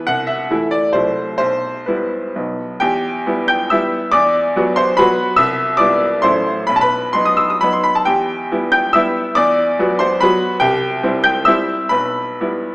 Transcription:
0.07 0.49 C2 medium
0.07 0.28 F#5 loud
0.27 0.72 E5 medium
0.50 0.91 E3 medium
0.50 0.91 A3 medium
0.50 0.92 E4 medium
0.71 0.94 D5 medium
0.93 1.38 C2 medium
0.93 1.36 F#3 soft
0.93 1.36 A3 soft
0.93 1.36 E4 soft
0.93 1.36 C5 medium
1.38 1.86 B1 medium
1.38 1.87 C5 medium
1.86 2.32 G3 soft
1.86 2.32 B3 medium
1.86 2.32 E4 medium
1.86 2.58 B4 medium
2.36 2.80 B1 medium
2.36 2.77 F#3 soft
2.36 2.77 B3 soft
2.36 2.78 D#4 soft
2.80 3.25 E2 medium
2.80 3.45 G4 medium
2.80 3.48 G5 loud
3.26 3.68 G3 medium
3.26 3.68 B3 medium
3.26 3.68 E4 medium
3.48 3.70 G5 medium
3.48 3.71 G6 loud
3.70 4.09 G3 medium
3.70 4.09 B3 medium
3.70 4.10 E4 medium
3.70 4.10 E5 medium
3.70 4.13 E6 medium
4.12 4.54 E2 medium
4.12 4.73 D5 medium
4.12 4.77 D6 loud
4.56 4.94 F#3 medium
4.56 4.95 B3 medium
4.56 4.95 F#4 medium
4.76 4.97 C5 medium
4.76 4.98 C6 loud
4.97 5.34 F#3 medium
4.97 5.34 B3 medium
4.97 5.34 F#4 medium
4.97 5.35 B4 medium
4.97 5.37 B5 loud
5.36 5.78 C2 medium
5.36 5.76 E5 medium
5.36 5.78 E6 loud
5.77 6.20 G3 medium
5.77 6.20 B3 medium
5.77 6.20 E4 medium
5.77 6.20 D5 medium
5.77 6.23 D6 loud
6.22 6.67 A1 medium
6.22 6.64 F#3 soft
6.22 6.65 A3 medium
6.22 6.65 E4 medium
6.22 6.65 C5 medium
6.22 6.68 C6 medium
6.67 7.14 B1 medium
6.67 6.75 B5 medium
6.76 6.83 A5 medium
6.81 7.12 B4 medium
6.81 7.14 B5 loud
7.13 7.58 F#3 medium
7.13 7.59 B3 medium
7.13 7.59 D#4 medium
7.13 7.26 C6 medium
7.25 7.38 D#6 loud
7.37 7.50 E6 medium
7.50 7.62 D#6 medium
7.61 8.03 F#3 medium
7.61 8.03 B3 medium
7.61 8.03 D#4 medium
7.61 7.73 B5 loud
7.73 7.85 C6 medium
7.84 7.96 B5 medium
7.95 8.07 A5 medium
8.05 8.49 E2 medium
8.05 8.69 G4 medium
8.05 8.71 G5 loud
8.52 8.92 G3 soft
8.52 8.92 B3 medium
8.52 8.92 E4 medium
8.72 8.94 G5 medium
8.72 8.95 G6 loud
8.93 9.33 G3 medium
8.93 9.33 B3 medium
8.93 9.33 E4 medium
8.93 9.34 E5 medium
8.93 9.36 E6 loud
9.35 9.78 E2 medium
9.35 9.97 D5 medium
9.35 10.01 D6 loud
9.79 10.18 F#3 medium
9.79 10.18 B3 medium
9.79 10.19 F#4 medium
9.99 10.20 C5 medium
9.99 10.21 C6 loud
10.21 10.58 F#3 medium
10.21 10.58 B3 medium
10.21 10.59 F#4 medium
10.21 10.59 B4 medium
10.21 10.61 B5 loud
10.60 11.02 C2 medium
10.60 11.21 G4 medium
10.60 11.24 G5 loud
11.03 11.43 G3 medium
11.03 11.43 C4 medium
11.03 11.43 E4 medium
11.24 11.45 G5 medium
11.24 11.46 G6 loud
11.45 11.87 G3 medium
11.45 11.87 C4 medium
11.45 11.88 E4 medium
11.45 11.88 E5 medium
11.45 11.90 E6 loud
11.89 12.38 B1 medium
11.89 12.74 B4 medium
11.89 12.74 B5 medium
12.40 12.74 G3 medium
12.40 12.74 B3 medium
12.40 12.74 E4 medium

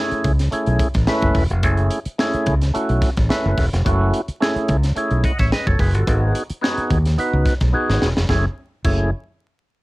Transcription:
0.00 0.32 A3 loud
0.00 0.32 C#4 medium
0.00 0.32 E4 medium
0.00 0.33 G#4 loud
0.11 muted fingered electric bass stroke soft
0.11 closed hi-hat soft
0.24 0.49 C#2 medium
0.24 kick loud
0.24 closed hi-hat medium
0.39 snare soft
0.39 closed hi-hat medium
0.51 0.87 A3 medium
0.51 0.88 C#4 medium
0.51 0.88 E4 medium
0.51 0.89 G#4 medium
0.51 muted fingered electric bass stroke soft
0.51 closed hi-hat medium
0.66 0.79 B1 medium
0.66 closed hi-hat soft
0.79 kick medium
0.79 closed hi-hat medium
0.94 1.06 A1 medium
0.94 kick medium
0.94 snare soft
0.94 closed hi-hat soft
1.07 1.43 A3 medium
1.07 1.43 C#4 loud
1.07 1.44 E4 medium
1.07 1.44 B4 loud
1.07 snare loud
1.22 1.34 F#1 medium
1.22 kick medium
1.22 closed hi-hat soft
1.35 1.48 E1 medium
1.35 kick medium
1.35 open hi-hat medium
1.50 1.64 F1 medium
1.50 closed hi-hat medium
1.63 1.88 F#1 loud
1.63 1.99 A3 medium
1.63 1.99 C#4 medium
1.63 1.99 E4 medium
1.63 2.00 G#4 medium
1.63 kick loud
1.63 closed hi-hat loud
1.77 closed hi-hat soft
1.90 closed hi-hat medium
2.05 muted fingered electric bass stroke medium
2.05 closed hi-hat soft
2.18 2.54 A3 medium
2.18 2.55 C#4 medium
2.18 2.55 E4 medium
2.18 2.55 G#4 loud
2.18 snare loud
2.33 muted fingered electric bass stroke soft
2.33 closed hi-hat soft
2.46 2.71 C#2 medium
2.46 kick loud
2.46 closed hi-hat medium
2.61 snare soft
2.61 closed hi-hat medium
2.74 3.10 A3 medium
2.74 3.10 C#4 medium
2.74 3.10 E4 medium
2.74 3.11 F#4 medium
2.74 muted fingered electric bass stroke medium
2.74 closed hi-hat medium
2.89 3.01 B1 medium
2.89 closed hi-hat soft
3.02 kick medium
3.02 snare soft
3.02 closed hi-hat medium
3.17 3.29 A1 medium
3.17 kick medium
3.17 snare soft
3.17 closed hi-hat soft
3.29 3.65 A3 loud
3.29 3.65 C#4 medium
3.29 3.66 E4 medium
3.29 3.66 B4 loud
3.29 snare loud
3.45 3.57 F#1 medium
3.58 3.71 E1 medium
3.58 kick medium
3.58 snare soft
3.58 open hi-hat medium
3.73 3.84 F1 medium
3.73 snare soft
3.73 closed hi-hat medium
3.85 4.10 F#1 loud
3.85 4.21 A3 medium
3.85 4.21 C#4 medium
3.85 4.21 E4 medium
3.85 4.22 F#4 medium
3.85 kick loud
3.85 closed hi-hat loud
4.13 closed hi-hat medium
4.28 muted fingered electric bass stroke medium
4.28 closed hi-hat soft
4.40 4.76 A3 medium
4.40 4.77 C#4 medium
4.40 4.77 E4 medium
4.40 4.77 G#4 loud
4.40 snare loud
4.56 muted fingered electric bass stroke soft
4.56 closed hi-hat soft
4.68 4.93 C#2 medium
4.68 kick medium
4.68 closed hi-hat medium
4.83 snare soft
4.83 closed hi-hat medium
4.96 5.32 A3 medium
4.96 5.32 C#4 medium
4.96 5.32 E4 medium
4.96 5.25 G#4 medium
4.96 muted fingered electric bass stroke soft
4.96 closed hi-hat medium
5.11 5.23 B1 medium
5.11 closed hi-hat soft
5.24 5.38 D#5 medium
5.24 5.38 F#5 medium
5.24 kick medium
5.24 closed hi-hat medium
5.39 5.51 A1 medium
5.39 5.51 C#5 medium
5.39 5.51 E5 medium
5.39 kick medium
5.39 snare soft
5.39 closed hi-hat soft
5.52 5.66 B4 medium
5.52 5.66 D#5 medium
5.52 snare loud
5.66 5.78 F#1 loud
5.66 5.79 A4 medium
5.66 5.79 C#5 medium
5.66 kick loud
5.79 5.94 F#1 medium
5.79 5.94 G#4 medium
5.79 5.94 B4 medium
5.79 kick medium
5.79 open hi-hat medium
5.94 6.06 G1 medium
5.94 6.07 F#4 medium
5.94 6.21 A4 medium
5.94 closed hi-hat medium
6.06 6.32 G#1 loud
6.06 6.42 B3 medium
6.06 6.43 D#4 medium
6.06 6.43 F#4 medium
6.06 6.44 G#4 medium
6.06 kick loud
6.06 closed hi-hat medium
6.35 closed hi-hat medium
6.50 muted fingered electric bass stroke medium
6.50 closed hi-hat soft
6.61 6.98 B3 medium
6.61 6.98 D#4 medium
6.61 6.98 F#4 medium
6.61 6.99 G#4 loud
6.61 snare loud
6.78 muted fingered electric bass stroke soft
6.78 closed hi-hat soft
6.91 7.15 D#2 medium
6.91 kick medium
6.91 closed hi-hat medium
7.06 snare soft
7.06 closed hi-hat medium
7.18 7.54 B3 medium
7.18 7.54 D#4 medium
7.18 7.54 F#4 medium
7.18 7.55 B4 medium
7.18 muted fingered electric bass stroke soft
7.18 closed hi-hat medium
7.33 7.45 C#2 medium
7.46 kick medium
7.46 snare soft
7.46 closed hi-hat medium
7.61 7.73 B1 medium
7.61 kick medium
7.61 snare soft
7.61 closed hi-hat soft
7.73 8.09 B3 medium
7.73 8.09 D#4 medium
7.73 8.10 F#4 medium
7.73 8.10 G#4 loud
7.90 8.01 G#1 loud
7.90 snare medium
8.02 8.15 E1 medium
8.02 snare medium
8.17 8.29 F1 medium
8.17 snare medium
8.29 8.45 F#1 medium
8.29 8.45 A3 medium
8.29 8.46 C#4 medium
8.29 8.46 E4 medium
8.29 8.46 G#4 medium
8.29 kick medium
8.29 snare medium
8.84 9.10 F#1 medium
8.84 9.10 A3 medium
8.84 9.11 C#4 medium
8.84 9.11 E4 medium
8.84 9.11 G#4 medium
8.84 kick loud
8.84 crash medium

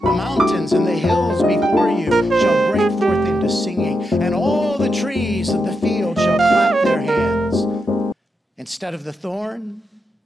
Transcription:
0.03 0.33 B1 medium
0.03 0.33 B2 medium
0.03 0.36 B5 medium
0.36 0.60 G3 medium
0.36 0.60 A3 medium
0.36 0.60 D4 medium
0.36 0.60 E4 medium
0.36 0.60 F#4 medium
0.36 0.52 D6 loud
0.71 0.94 G3 medium
0.71 0.94 A3 medium
0.71 0.95 D4 medium
0.71 0.94 E4 medium
0.71 0.95 F#4 medium
1.04 1.34 F2 medium
1.09 1.29 A5 medium
1.30 1.40 C5 medium
1.39 1.62 G3 medium
1.39 1.62 A3 medium
1.39 1.62 D4 medium
1.39 1.62 D#4 medium
1.39 1.63 F4 medium
1.44 1.63 D#5 loud
1.62 1.73 G5 loud
1.72 1.96 G3 medium
1.72 1.96 A3 medium
1.72 1.96 D4 medium
1.72 1.96 D#4 medium
1.72 1.96 F4 medium
1.77 1.89 A5 loud
2.07 2.37 A#1 medium
2.07 2.37 A#2 medium
2.11 2.20 A#4 medium
2.31 2.73 C5 loud
2.41 2.64 G#3 soft
2.41 2.64 A#3 soft
2.41 2.64 C4 soft
2.41 2.64 D#4 soft
2.41 2.65 G4 medium
2.74 2.98 G#3 medium
2.74 2.98 A#3 soft
2.74 2.98 C4 soft
2.74 2.98 D#4 soft
2.74 2.98 G4 medium
2.78 2.88 G#4 medium
3.01 3.42 G4 medium
3.08 3.38 F1 medium
3.42 3.66 G#3 soft
3.42 3.66 A#3 soft
3.42 3.66 C4 soft
3.42 3.66 D#4 soft
3.42 3.66 G4 medium
3.77 4.00 G#3 medium
3.77 4.00 A#3 soft
3.77 4.01 C4 soft
3.77 4.01 D#4 soft
3.77 4.01 G4 medium
4.12 4.41 F1 medium
4.12 4.41 F2 medium
4.45 4.69 G#3 soft
4.45 4.68 A#3 soft
4.45 4.68 C4 soft
4.45 4.69 D#4 soft
4.45 4.69 G4 medium
4.79 5.02 G#3 medium
4.79 5.02 A#3 soft
4.79 5.03 C4 soft
4.79 5.02 D#4 soft
4.79 5.03 G4 medium
5.15 5.44 F1 medium
5.47 5.71 G#3 medium
5.47 5.71 A#3 soft
5.47 5.70 C4 soft
5.47 5.71 D#4 soft
5.47 5.71 G4 medium
5.82 6.05 G#3 medium
5.82 6.05 A#3 soft
5.82 6.05 C4 soft
5.82 6.05 D#4 soft
5.82 6.05 G4 medium
6.17 6.45 F1 medium
6.17 6.45 F2 medium
6.17 6.36 D#5 medium
6.39 6.74 F5 loud
6.50 6.73 G#3 soft
6.50 6.73 A#3 soft
6.50 6.73 C4 soft
6.50 6.73 D#4 soft
6.50 6.73 G4 medium
6.73 6.84 C#5 medium
6.83 7.06 G#3 soft
6.83 7.06 A#3 soft
6.83 7.07 C4 soft
6.83 7.07 D#4 soft
6.83 7.07 G4 medium
6.83 6.95 C5 medium
7.08 7.49 A#4 medium
7.17 7.46 F1 medium
7.52 7.75 G#3 medium
7.52 7.75 A#3 soft
7.52 7.75 C4 soft
7.52 7.75 D#4 soft
7.52 7.75 G4 medium
7.87 8.09 G#3 medium
7.87 8.09 A#3 soft
7.87 8.10 C4 soft
7.87 8.10 D#4 soft
7.87 8.10 G4 medium

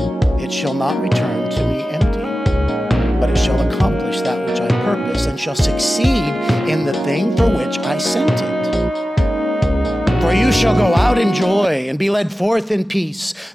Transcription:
0.00 0.83 F#3 loud
0.00 0.84 A#3 medium
0.00 0.84 C#4 medium
0.00 0.85 D#4 loud
0.00 0.20 F4 medium
0.00 1.53 C#5 medium
0.00 0.18 G#5 medium
0.00 7.34 A#5 medium
0.00 tambourine soft
0.22 0.37 B1 loud
0.22 1.55 D#4 medium
0.22 1.55 B5 medium
0.22 kick loud
0.22 closed hi-hat medium
0.22 tambourine soft
0.67 closed hi-hat medium
0.67 tambourine medium
0.88 1.53 F#3 loud
0.88 1.54 A#3 medium
0.88 1.54 C#4 medium
0.88 1.54 D#4 loud
0.88 tambourine soft
1.11 2.03 D#4 loud
1.11 snare loud
1.11 closed hi-hat medium
1.11 tambourine soft
1.56 1.72 A#1 medium
1.56 3.78 D#4 medium
1.56 3.78 C#5 medium
1.56 3.78 F#5 medium
1.56 closed hi-hat medium
1.56 tambourine medium
1.79 tambourine soft
2.00 2.63 G#3 medium
2.00 2.63 A#3 medium
2.00 2.26 A#3 medium
2.00 2.63 C#4 medium
2.00 2.63 D#4 loud
2.00 kick loud
2.00 closed hi-hat medium
2.00 tambourine soft
2.24 2.91 C#4 loud
2.46 2.68 C#2 medium
2.46 kick loud
2.46 closed hi-hat medium
2.46 tambourine medium
2.67 2.86 A#1 soft
2.67 3.30 G#3 medium
2.67 3.30 A#3 medium
2.67 3.30 C#4 medium
2.67 3.30 D#4 medium
2.67 tambourine soft
2.91 3.69 A#1 loud
2.91 3.12 A#3 medium
2.91 snare loud
2.91 closed hi-hat medium
2.91 tambourine soft
3.14 3.77 G#3 loud
3.34 4.41 F#3 medium
3.34 4.42 A#3 medium
3.34 4.42 C#4 medium
3.34 4.43 D#4 loud
3.34 kick medium
3.34 closed hi-hat medium
3.34 tambourine medium
3.58 tambourine soft
3.80 3.95 G#1 loud
3.80 4.66 A#3 loud
3.80 5.13 F#4 medium
3.80 7.35 G#5 medium
3.80 kick loud
3.80 closed hi-hat medium
3.80 tambourine soft
4.25 closed hi-hat medium
4.25 tambourine medium
4.47 5.12 F#3 loud
4.47 5.12 A#3 medium
4.47 5.12 B3 medium
4.47 5.12 D#4 loud
4.47 tambourine soft
4.70 4.94 B3 loud
4.70 snare loud
4.70 closed hi-hat medium
4.70 tambourine soft
4.93 5.33 C#4 loud
5.14 5.30 A#1 medium
5.14 7.36 F4 medium
5.14 10.93 C#5 medium
5.14 closed hi-hat medium
5.14 tambourine medium
5.37 tambourine soft
5.59 6.21 G#3 medium
5.59 6.21 A#3 medium
5.59 6.21 C#4 medium
5.59 5.81 D#4 loud
5.59 6.22 F4 loud
5.59 kick loud
5.59 closed hi-hat medium
5.59 tambourine soft
5.82 6.06 D#4 loud
6.04 6.94 F4 loud
6.04 kick loud
6.04 closed hi-hat medium
6.04 tambourine medium
6.26 6.88 G#3 medium
6.26 6.88 A#3 medium
6.26 6.88 C#4 medium
6.26 6.89 F4 medium
6.26 tambourine soft
6.49 snare loud
6.49 closed hi-hat medium
6.49 tambourine soft
6.92 7.99 F#3 loud
6.92 8.00 A#3 medium
6.92 8.00 C#4 medium
6.92 8.01 D#4 loud
6.92 closed hi-hat medium
6.92 tambourine medium
7.16 tambourine soft
7.38 7.53 B1 loud
7.38 7.85 C#4 loud
7.38 10.93 D#4 medium
7.38 10.93 A#5 medium
7.38 8.71 B5 medium
7.38 kick loud
7.38 closed hi-hat medium
7.38 tambourine soft
7.83 9.18 D#4 loud
7.83 closed hi-hat medium
7.83 tambourine medium
8.05 8.70 F#3 loud
8.05 8.70 A#3 medium
8.05 8.70 C#4 medium
8.05 8.70 D#4 loud
8.05 tambourine soft
8.28 snare loud
8.28 closed hi-hat medium
8.28 tambourine soft
8.72 8.88 A#1 medium
8.72 11.66 F#5 medium
8.72 closed hi-hat medium
8.72 tambourine medium
8.95 tambourine soft
9.17 9.79 G#3 loud
9.17 9.79 A#3 medium
9.17 9.79 C#4 medium
9.17 10.03 D#4 loud
9.17 9.80 D#4 loud
9.17 kick loud
9.17 closed hi-hat medium
9.17 tambourine soft
9.62 9.84 C#2 medium
9.62 kick loud
9.62 closed hi-hat medium
9.62 tambourine medium
9.84 10.03 A#1 soft
9.84 10.46 G#3 medium
9.84 10.46 A#3 medium
9.84 10.47 C#4 medium
9.84 10.47 D#4 medium
9.84 tambourine soft
10.07 10.85 A#1 loud
10.07 10.93 F#4 loud
10.07 snare loud
10.07 closed hi-hat medium
10.07 tambourine soft
10.50 11.58 F#3 loud
10.50 11.58 A#3 medium
10.50 11.59 B3 medium
10.50 11.59 D#4 loud
10.50 kick medium
10.50 closed hi-hat medium
10.50 tambourine medium
10.75 tambourine soft
10.96 11.12 G#1 loud
10.96 11.43 F#4 loud
10.96 11.66 G#4 medium
10.96 11.66 A#5 medium
10.96 kick loud
10.96 closed hi-hat medium
10.96 tambourine soft
11.42 11.66 D#4 loud
11.42 closed hi-hat medium
11.42 tambourine medium

